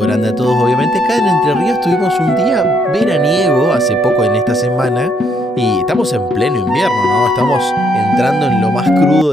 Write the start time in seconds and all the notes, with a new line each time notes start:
0.08 B3
0.44 F#4 A5
0.81 B3
1.18 F#4
1.54 B3 G5
1.91 F#4 F#5
2.28 B3 E5
2.65 F#4
2.85 C#5
3.01 B3 D5
3.37 F#4
3.74 B3
4.10 F#4
4.47 B3
4.84 F#4
5.20 B3
5.57 F#4
5.94 B3
6.31 F#4
6.67 B3 A#5
6.83 B5
7.04 F#4
7.40 B3 G5
7.77 F#3
8.13 B3
8.50 F#3
8.86 F#3 C#4 F5
8.99 F#5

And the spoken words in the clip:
grande a todos, obviamente. Acá en Entre Ríos tuvimos un día veraniego hace poco en esta semana y estamos en pleno invierno, ¿no? Estamos entrando en lo más crudo